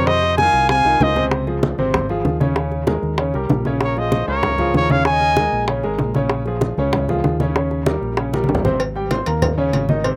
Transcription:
Already playing: fingered electric bass F2
0.06 grand piano C3 C4 C5, trumpet section C5 D#5, high bongo, high conga
0.22 high bongo, high conga
0.37 grand piano D#3 D#4 F4, trumpet section F5 G#5, high bongo, high conga
0.54 fingered electric bass C2, high conga
0.69 grand piano C3 C4 C5, trumpet section F5 G#5, high bongo, high conga
0.84 fingered electric bass C2, grand piano D#3 D#4 F4, high bongo, high conga
1.00 fingered electric bass C#2, trumpet section C5 D#5, high bongo, low bongo, high conga
1.16 grand piano C3 C4 C5, high bongo, high conga
1.31 high bongo, high conga
1.47 grand piano F3 F4 G#4, high bongo, high conga
1.63 high bongo, high conga
1.78 fingered electric bass G#1, grand piano C3 C4 C5, high conga
1.94 high bongo, high conga, low conga
2.09 grand piano F3 F4 G#4, high bongo, high conga
2.25 fingered electric bass D#2, high bongo, low bongo, high conga
2.40 grand piano C#3 C#4 C#5, high bongo, high conga
2.56 grand piano C#3 C#4 C#5, high bongo, high conga
2.72 high bongo, high conga
2.87 grand piano G#3 G#4 A#4, high bongo, high conga
3.02 fingered electric bass D#2, high conga
3.18 grand piano C#3 C#4 C#5, high bongo, high conga
3.34 fingered electric bass C2, grand piano G3 G4 A#4, high bongo, high conga
3.49 fingered electric bass A#1, high bongo, low bongo, high conga
3.65 grand piano C#3 C#4 C#5, high bongo, high conga
3.81 trumpet section A#4 C#5, high bongo, high conga
3.97 grand piano F3 F4 G#4, trumpet section C5 D#5, high bongo, high conga
4.12 high bongo, high conga
4.28 fingered electric bass C#2, grand piano C#3 C#4 C#5, trumpet section A#4 C#5, high conga
4.43 high bongo, high conga, low conga
4.58 grand piano F3 F4 G#4, high bongo, high conga, low conga
4.74 fingered electric bass D#2, trumpet section A#4 C#5, high bongo, low bongo, high conga
4.90 grand piano C#3 C#4 C#5, trumpet section C#5 F5, high bongo, high conga
5.05 grand piano C#3 C#4 C#5, trumpet section D#5 G#5, high bongo, high conga
5.21 high bongo, high conga
5.37 grand piano G#3 G#4 A#4, high bongo, high conga
5.52 fingered electric bass A#1, high conga
5.68 grand piano C#3 C#4 C#5, high bongo, high conga
5.83 fingered electric bass G#1, grand piano G#3 G#4 A#4, high bongo, high conga
5.99 fingered electric bass A#1, high bongo, low bongo, high conga
6.14 grand piano C#3 C#4 C#5, high bongo, high conga
6.30 high bongo, high conga
6.46 grand piano F3 F4 G#4, high bongo, high conga
6.61 high bongo, high conga
6.78 fingered electric bass C#2, grand piano C#3 C#4 C#5, high conga
6.93 high bongo, high conga, low conga
7.08 grand piano F3 F4 G#4, high bongo, high conga, low conga
7.24 fingered electric bass D#2, high bongo, low bongo, high conga
7.40 grand piano C#3 C#4 C#5, high bongo, high conga
7.56 grand piano C#3 C#4 C#5, high bongo, high conga
7.71 high bongo, high conga
7.86 grand piano G3 G4 A#4, high bongo, high conga
8.02 fingered electric bass A#1, high conga
8.17 grand piano C#3 C#4 C#5, high bongo, high conga
8.33 grand piano G3 G4 A#4, high bongo, high conga
8.44 high conga
8.48 fingered electric bass G#1, high bongo, low bongo
8.55 low conga
8.64 grand piano C3 C4 C5, high bongo, low conga
8.80 cowbell, high conga
8.95 grand piano G3 G4 G5, high conga
9.11 grand piano C4 C5 C6, cowbell, high conga
9.26 fingered electric bass D#2, grand piano A#3 A#4 A#5, cowbell, high conga
9.42 cowbell, high conga, low conga
9.58 grand piano C#3 C#4 C#5, high conga
9.73 fingered electric bass G#1, cowbell, high conga
9.89 grand piano D#3 D#4 D#5, high conga
10.04 grand piano C3 C4 C5, cowbell, high conga

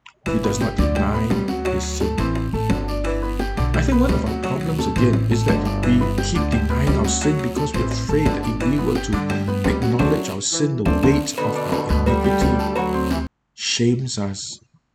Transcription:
0.26 upright bass G1, saxophone section E3, high bongo, high conga, high timbale, long guiro, claves
0.44 grand piano B3 B4 B5, high conga
0.61 grand piano G4 G5 G6, high bongo, high conga, high timbale, low timbale, short guiro
0.78 upright bass D2, saxophone section D3, grand piano D4 D5 D6, high conga, high timbale, short guiro
0.95 grand piano G4 G5 G6, high bongo, high conga, low conga, high timbale, long guiro, claves
1.13 grand piano B3 B4 B5, high conga, low conga
1.30 upright bass D2, saxophone section G3, high bongo, low bongo, high conga, high timbale, low timbale, short guiro
1.48 grand piano F#3 F#4 F#5, high conga, high timbale, short guiro
1.65 saxophone section F#3, grand piano F#3 F#4 F#5, high bongo, high timbale, long guiro, claves
1.83 high conga, high timbale
2.00 grand piano A3 A4 A5, high bongo, high conga, low timbale, short guiro
2.18 upright bass A1, saxophone section E3, grand piano C4 C5 C6, high bongo, high conga, high timbale, short guiro, claves
2.35 high bongo, high conga, high timbale, long guiro
2.52 upright bass A1, grand piano A3 A4 A5, high bongo, high conga
2.69 upright bass G1, saxophone section D3, high bongo, low bongo, high conga, high timbale, low timbale, short guiro, claves
2.87 grand piano D4 D5 D6, high bongo, high conga, short guiro
3.04 saxophone section E3, high bongo, high conga, high timbale, long guiro, claves
3.22 grand piano B3 B4 B5, high conga
3.39 grand piano G4 G5 G6, high bongo, high conga, high timbale, low timbale, short guiro
3.57 upright bass B1, saxophone section D3, grand piano D4 D5 D6, high conga, high timbale, short guiro
3.74 grand piano G4 G5 G6, high bongo, high conga, low conga, high timbale, long guiro, claves
3.91 grand piano B3 B4 B5, high conga
4.08 upright bass D2, saxophone section G3, high bongo, low bongo, high conga, high timbale, low timbale, short guiro
4.26 grand piano F#3 F#4 F#5, high conga, high timbale, short guiro
4.43 grand piano F#3 F#4 F#5, saxophone section F#3, high bongo, high conga, high timbale, long guiro, claves
4.61 high conga, high timbale
4.79 grand piano A3 A4 A5, high bongo, high conga, low timbale, short guiro
4.96 upright bass A1, saxophone section E3, grand piano C4 C5 C6, high bongo, high timbale, short guiro, claves
5.13 high bongo, high conga, high timbale, long guiro
5.31 grand piano A3 A4 A5, high bongo, low conga
5.48 upright bass G1, saxophone section D3, high bongo, low bongo, low conga, high timbale, low timbale, short guiro, claves
5.65 grand piano D4 D5 D6, high bongo, low conga, short guiro
5.83 saxophone section E3, high bongo, high conga, high timbale, long guiro, claves
6.00 grand piano B3 B4 B5, high conga
6.18 grand piano G4 G5 G6, high bongo, high conga, high timbale, low timbale, short guiro
6.34 upright bass D2, saxophone section D3, grand piano D4 D5 D6, high conga, high timbale, short guiro
6.52 grand piano G4 G5 G6, high bongo, high conga, low conga, high timbale, long guiro, claves
6.70 grand piano B3 B4 B5, high conga, low conga
6.87 upright bass D2, saxophone section G3, high bongo, low bongo, high conga, high timbale, low timbale, short guiro
7.04 grand piano F#3 F#4 F#5, high conga, high timbale, short guiro
7.21 grand piano F#3 F#4 F#5, saxophone section F#3, high bongo, high conga, high timbale, long guiro, claves
7.39 high conga, high timbale
7.56 grand piano A3 A4 A5, high bongo, high conga, low timbale, short guiro
7.74 upright bass A1, saxophone section E3, grand piano C4 C5 C6, high bongo, high conga, high timbale, short guiro, claves
7.91 high bongo, high conga, high timbale, long guiro
8.08 upright bass A1, grand piano A3 A4 A5, high bongo, high conga
8.25 upright bass G1, saxophone section D3, high bongo, low bongo, high conga, high timbale, low timbale, short guiro, claves
8.43 grand piano D4 D5 D6, high bongo, high conga, short guiro
8.60 saxophone section E3, high bongo, high conga, high timbale, long guiro, claves
8.78 grand piano B3 B4 B5, high conga
8.95 grand piano G4 G5 G6, high bongo, high conga, high timbale, low timbale, short guiro
9.12 upright bass G2, saxophone section D3, grand piano D4 D5 D6, high conga, high timbale, short guiro
9.30 grand piano G4 G5 G6, high bongo, high conga, low conga, high timbale, long guiro, claves
9.47 grand piano B3 B4 B5, high conga, low conga
9.64 upright bass D2, saxophone section G3, high bongo, low bongo, high conga, high timbale, low timbale, short guiro
9.82 grand piano F#3 F#4 F#5, high conga, high timbale, short guiro
9.99 upright bass D2, saxophone section F#3, grand piano A4 C5 D5, low bongo, high conga, high timbale, long guiro, claves
10.52 saxophone section E3
10.85 upright bass D2, grand piano A4 C5 D5, low bongo, high conga, high timbale, long guiro, claves
11.03 upright bass D2, saxophone section D3, grand piano A4 C5 D5, low bongo, high conga, high timbale, long guiro, claves
11.38 trombone section B2 D3, grand piano B3 B4 B5, cowbell, high conga, low agogo, long guiro, claves
11.55 grand piano D4 D5 D6, high conga, low agogo
11.72 cowbell, high conga, low timbale, low agogo, short guiro
11.89 upright bass D2, grand piano B3 B4 B5, cowbell, short guiro
12.06 trombone section D3 G3, cowbell, high conga, low conga, low agogo, long guiro, claves
12.24 grand piano G3 G4 G5, high conga, low conga
12.41 upright bass D2, cowbell, high conga, low timbale, low agogo, short guiro
12.59 grand piano A3 A4 A5, high conga, short guiro
12.76 trombone section D3 F#3, grand piano F#3 F#4 F#5, cowbell, high conga, low agogo, long guiro, claves
12.93 grand piano C4 C5 C6, high conga
13.10 trombone section C3 E3, cowbell, high conga, low timbale, low agogo, short guiro

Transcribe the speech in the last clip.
he does not deny his sin. I think one of our problems again is that we keep denying our sin because we're afraid that if we were to acknowledge our sin, the weight of our iniquity shames us